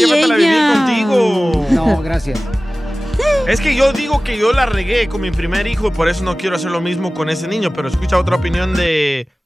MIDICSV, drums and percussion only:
0, 0, Header, 1, 2, 480
1, 0, Start_track
1, 0, Tempo, 400000
1, 1844, Time_signature, 4, 2, 24, 8
1, 10655, End_track
2, 0, Start_track
2, 0, Title_t, "Drums"
2, 164, Note_on_c, 9, 42, 46
2, 244, Note_off_c, 9, 42, 0
2, 244, Note_on_c, 9, 42, 62
2, 324, Note_off_c, 9, 42, 0
2, 324, Note_on_c, 9, 42, 72
2, 403, Note_off_c, 9, 42, 0
2, 403, Note_on_c, 9, 42, 72
2, 523, Note_off_c, 9, 42, 0
2, 644, Note_on_c, 9, 42, 77
2, 764, Note_off_c, 9, 42, 0
2, 894, Note_on_c, 9, 38, 114
2, 1014, Note_off_c, 9, 38, 0
2, 1120, Note_on_c, 9, 42, 78
2, 1240, Note_off_c, 9, 42, 0
2, 1364, Note_on_c, 9, 42, 85
2, 1484, Note_off_c, 9, 42, 0
2, 1601, Note_on_c, 9, 42, 70
2, 1721, Note_off_c, 9, 42, 0
2, 1843, Note_on_c, 9, 42, 78
2, 1845, Note_on_c, 9, 36, 115
2, 1963, Note_off_c, 9, 42, 0
2, 1965, Note_off_c, 9, 36, 0
2, 2082, Note_on_c, 9, 42, 72
2, 2202, Note_off_c, 9, 42, 0
2, 2324, Note_on_c, 9, 42, 73
2, 2444, Note_off_c, 9, 42, 0
2, 2565, Note_on_c, 9, 36, 93
2, 2565, Note_on_c, 9, 42, 80
2, 2685, Note_off_c, 9, 36, 0
2, 2685, Note_off_c, 9, 42, 0
2, 2816, Note_on_c, 9, 38, 111
2, 2936, Note_off_c, 9, 38, 0
2, 3041, Note_on_c, 9, 42, 75
2, 3044, Note_on_c, 9, 36, 93
2, 3161, Note_off_c, 9, 42, 0
2, 3164, Note_off_c, 9, 36, 0
2, 3285, Note_on_c, 9, 42, 82
2, 3405, Note_off_c, 9, 42, 0
2, 3525, Note_on_c, 9, 42, 69
2, 3606, Note_off_c, 9, 42, 0
2, 3606, Note_on_c, 9, 42, 57
2, 3685, Note_off_c, 9, 42, 0
2, 3685, Note_on_c, 9, 42, 45
2, 3765, Note_off_c, 9, 42, 0
2, 3765, Note_on_c, 9, 36, 116
2, 3765, Note_on_c, 9, 42, 80
2, 3885, Note_off_c, 9, 36, 0
2, 3885, Note_off_c, 9, 42, 0
2, 4002, Note_on_c, 9, 42, 73
2, 4122, Note_off_c, 9, 42, 0
2, 4244, Note_on_c, 9, 42, 74
2, 4364, Note_off_c, 9, 42, 0
2, 4485, Note_on_c, 9, 42, 78
2, 4605, Note_off_c, 9, 42, 0
2, 4734, Note_on_c, 9, 38, 113
2, 4854, Note_off_c, 9, 38, 0
2, 4959, Note_on_c, 9, 42, 77
2, 4962, Note_on_c, 9, 36, 93
2, 5079, Note_off_c, 9, 42, 0
2, 5082, Note_off_c, 9, 36, 0
2, 5203, Note_on_c, 9, 42, 84
2, 5323, Note_off_c, 9, 42, 0
2, 5443, Note_on_c, 9, 42, 69
2, 5444, Note_on_c, 9, 36, 99
2, 5523, Note_off_c, 9, 42, 0
2, 5523, Note_on_c, 9, 42, 56
2, 5564, Note_off_c, 9, 36, 0
2, 5603, Note_off_c, 9, 42, 0
2, 5603, Note_on_c, 9, 42, 43
2, 5682, Note_off_c, 9, 42, 0
2, 5682, Note_on_c, 9, 42, 82
2, 5683, Note_on_c, 9, 36, 120
2, 5802, Note_off_c, 9, 42, 0
2, 5803, Note_off_c, 9, 36, 0
2, 5920, Note_on_c, 9, 42, 69
2, 6040, Note_off_c, 9, 42, 0
2, 6163, Note_on_c, 9, 42, 73
2, 6283, Note_off_c, 9, 42, 0
2, 6402, Note_on_c, 9, 36, 90
2, 6403, Note_on_c, 9, 42, 78
2, 6522, Note_off_c, 9, 36, 0
2, 6523, Note_off_c, 9, 42, 0
2, 6652, Note_on_c, 9, 38, 114
2, 6772, Note_off_c, 9, 38, 0
2, 6880, Note_on_c, 9, 42, 78
2, 6882, Note_on_c, 9, 36, 95
2, 7000, Note_off_c, 9, 42, 0
2, 7002, Note_off_c, 9, 36, 0
2, 7124, Note_on_c, 9, 42, 82
2, 7244, Note_off_c, 9, 42, 0
2, 7364, Note_on_c, 9, 42, 70
2, 7444, Note_off_c, 9, 42, 0
2, 7444, Note_on_c, 9, 42, 53
2, 7524, Note_off_c, 9, 42, 0
2, 7524, Note_on_c, 9, 42, 41
2, 7644, Note_off_c, 9, 42, 0
2, 9522, Note_on_c, 9, 42, 81
2, 9524, Note_on_c, 9, 36, 126
2, 9642, Note_off_c, 9, 42, 0
2, 9644, Note_off_c, 9, 36, 0
2, 9761, Note_on_c, 9, 42, 76
2, 9881, Note_off_c, 9, 42, 0
2, 10003, Note_on_c, 9, 42, 78
2, 10123, Note_off_c, 9, 42, 0
2, 10243, Note_on_c, 9, 36, 91
2, 10244, Note_on_c, 9, 42, 77
2, 10363, Note_off_c, 9, 36, 0
2, 10364, Note_off_c, 9, 42, 0
2, 10494, Note_on_c, 9, 38, 119
2, 10614, Note_off_c, 9, 38, 0
2, 10655, End_track
0, 0, End_of_file